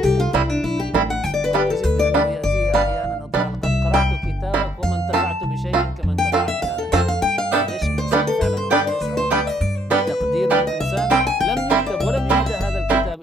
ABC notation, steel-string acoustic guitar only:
X:1
M:4/4
L:1/8
Q:"Swing" 1/4=201
K:Gmix
V:1 name="Steel-string acoustic guitar"
G F E D E G z ^f | (3g d B G A B d z2 | d2 f3 z3 | e2 g3 z3 |
f2 a3 z3 | z g f e f A c f | g f e _e d c B A | B c d c B c d _e |
d c B B3 z _e | e f g _a g f e d | e G c e e3 z |]